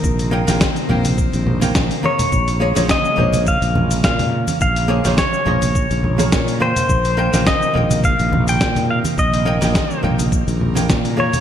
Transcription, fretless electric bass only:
X:1
M:4/4
L:1/16
Q:"Swing 16ths" 1/4=105
K:Cphr
V:1 name="Fretless electric bass" clef=bass
B,,,3 B,,, z2 B,,,3 B,,,3 B,,, z3 | B,,,3 B,,, z2 B,,,3 B,,,3 B,,3 z | B,,,3 B,,, z2 B,,,3 B,,,3 B,,3 z | B,,,3 B,,, z2 B,,,3 B,,,3 B,,3 z |
B,,,3 B,,, z2 B,,,3 B,,,3 B,,3 z |]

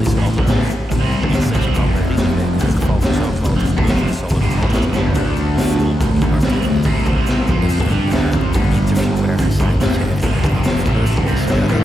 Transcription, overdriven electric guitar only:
X:1
M:4/4
L:1/16
Q:1/4=142
K:Flyd
V:1 name="Overdriven electric guitar" clef=bass
[A,,E,] [A,,E,] [A,,E,] [G,,D,] [A,,E,A,]2 z2 [A,,E,] [C,G,C]2 [D,A,D]2 [A,,E,] [C,G,C]2 | [F,,C,F,]8 [D,A,] [F,,C,] [F,,C,] [F,,C,] [D,A,D]2 [F,,C,]2 | [F,,C,] [F,,C,] [F,,C,] [D,A,] [F,,C,F,]2 z2 [F,,C,] [G,,D,G,]2 [A,,E,A,]2 [F,,C,] [G,,D,G,]2 | [D,A,D]8 [C,G,] [D,A,] [D,A,] [D,A,] [C,G,C]2 [D,A,]2 |
[C,G,C]2 [D,A,] [C,G,C]3 [F,CF]3 [D,A,] [G,DG]2 [D,A,D]2 [F,CF]2 | [G,,D,G,]8 [F,,C,] [G,,D,] [G,,D,] [G,,D,] [F,,C,F,]2 [G,,D,]2 | [F,,C,F,]2 [G,,D,] [F,,C,F,]3 [A,,E,A,]3 [G,,D,] [C,G,C]2 [G,,D,G,]2 [A,,E,A,]2 |]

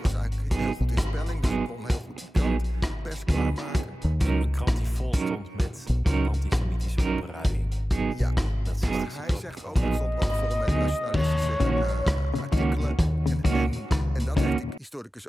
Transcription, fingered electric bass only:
X:1
M:4/4
L:1/16
Q:"Swing 16ths" 1/4=65
K:Ebm
V:1 name="Fingered electric bass" clef=bass
A,,,3 C,, A,,,3 z3 B,,,2 A,,,2 =D,, z | z E,, D,,2 B,,,2 z3 C,, D,,2 B,,,3 z | A,,,3 C,, A,,,3 z3 B,,,2 A,,,2 =D,, z | E,,2 B,,,2 D,, z D,,2 E,,2 D,, z D,,3 z |]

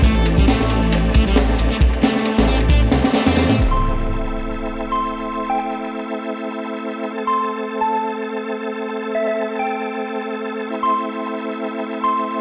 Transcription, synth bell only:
X:1
M:4/4
L:1/16
Q:"Swing 16ths" 1/4=135
K:Am
V:1 name="Synth bell"
z16 | z16 | z c' z8 z2 c'4 | z g g z12 z |
z c' z4 a a z8 | z2 e e z2 g6 z4 | z c' z8 z2 c'4 |]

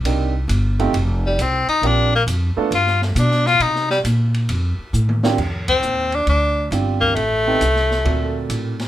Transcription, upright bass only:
X:1
M:4/4
L:1/8
Q:"Swing" 1/4=135
K:Eblyd
V:1 name="Upright bass" clef=bass
C,,2 G,,,2 F,,,2 C,, z | B,,,2 F,, z G,,2 =B,,2 | C,2 B,,2 F,, z A,,2 | F,,2 E,,2 D,,2 G,,,2 |
A,,,2 C,,2 D,,2 A,,2 |]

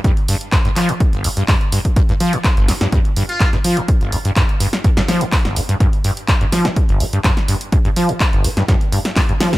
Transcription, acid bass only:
X:1
M:4/4
L:1/16
Q:1/4=125
K:Cdor
V:1 name="Acid bass" clef=bass
G,, z G,, z G,, G,, F, G,, z G,,, C, G,, G,, z G,, z | G,, G,, F, G,, z G,,, C, G,, G,, z G,, z G,, G,, F, G,, | z G,,, C, G,, G,, z G,, z G,, G,, F, G,, z G,,, C, G,, | G,, z G,, z G,, G,, F, G,, z G,,, C, G,, G,, z G,, z |
G,, G,, F, G,, z G,,, C, G,, G,, z G,, z G,, G,, F, G,, |]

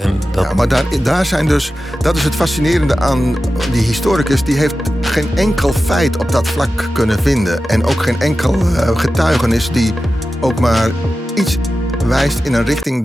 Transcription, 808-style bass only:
X:1
M:4/4
L:1/16
Q:"Swing 16ths" 1/4=168
K:Bbm
V:1 name="808-style bass" clef=bass
B,,,6 B,,,8- B,,,2- | B,,,6 B,,,2 D,,4 B,,,4 | B,,,6 B,,,8- B,,,2- | B,,,6 B,,,2 D,,3 B,,, F,,,4 |
E,,6 E,,8- E,,2- | E,,6 E,,2 F,,4 E,,4 | E,,6 E,,8- E,,2- | E,,6 E,,2 F,,3 E,, z4 |
B,,,6 B,,,8- B,,,2 |]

